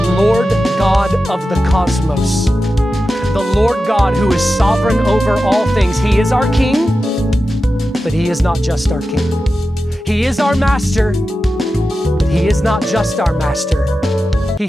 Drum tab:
HH |xxxx-xoxxxxx-xox|xxxx-xoxxxxx--ox|xxxx-xoxxxxx-xox|xxxx-xxxxxxx-xox|
SD |---ooo-----oo---|-o-ooo-----oo---|-o-ooo-----oo---|-o-oo------oo---|
BD |------o----o----|o-o----o--o---o-|------o-o--o----|o-o----o--o---o-|

HH |xxxx-xxxxxxx-xox|xxxx-xxxxxxx-xox|
SD |---ooo-----oo---|-o-ooo------o---|
BD |------o-o--o----|o-o----o--o---o-|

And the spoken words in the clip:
Lord God of the cosmos, the Lord God who is sovereign over all things. He is our King, but He is not just our King. He is our Master, but He is not just our Master. He